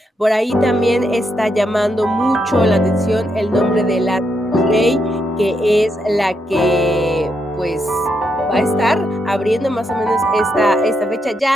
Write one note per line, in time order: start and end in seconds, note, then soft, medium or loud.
0.50 2.49 G1 soft
0.50 2.49 G2 soft
0.50 2.48 B3 soft
0.50 2.49 G4 soft
0.50 2.49 A4 soft
0.55 1.85 F#5 soft
2.02 2.18 G5 soft
2.02 2.18 B5 soft
2.20 2.35 B5 soft
2.20 2.35 D6 soft
2.35 2.67 E6 soft
2.35 2.67 G6 soft
2.52 3.49 F#1 medium
2.52 3.49 F#2 soft
2.52 3.53 D4 soft
2.52 2.59 E4 soft
2.52 3.53 C5 soft
2.52 3.54 E5 medium
2.59 3.51 F#4 soft
3.52 4.50 B1 soft
3.52 4.50 B2 soft
3.52 4.53 B3 soft
3.52 4.52 F#4 soft
3.52 4.54 A4 soft
3.52 3.60 D5 soft
3.61 4.57 D#5 medium
4.52 6.51 E2 soft
4.52 6.51 E3 soft
4.52 6.50 D4 soft
4.52 6.51 F#4 soft
4.52 6.51 G4 soft
4.57 6.53 E5 medium
6.53 8.52 D2 soft
6.53 8.52 D3 medium
6.53 8.51 D4 medium
6.53 6.61 E4 soft
6.53 8.52 C5 soft
6.58 8.55 F#4 soft
6.58 7.88 E5 medium
7.88 8.05 B5 soft
7.88 8.04 D6 soft
8.06 8.20 A5 soft
8.06 8.22 C6 soft
8.21 8.37 F#5 soft
8.21 8.38 A5 soft
8.39 8.71 D5 soft
8.39 8.55 F#5 soft
8.52 9.52 G2 soft
8.52 10.51 B3 soft
8.52 10.52 G4 soft
8.52 10.53 A4 soft
8.57 9.88 F#5 medium
9.89 10.06 F#5 soft
9.89 10.06 A5 soft
10.06 10.23 G5 soft
10.06 10.21 B5 medium
10.22 10.39 B5 soft
10.22 10.39 D6 soft
10.39 10.72 D6 soft
10.39 10.72 F#6 soft
10.54 11.39 D4 medium
10.54 11.39 F#4 soft
10.54 11.39 C5 soft
10.54 11.39 E5 medium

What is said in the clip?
Por ahí también está llamando mucho la atención el nombre de la Rey, que es la que pues va a estar abriendo más o menos esta, esta fecha. Ya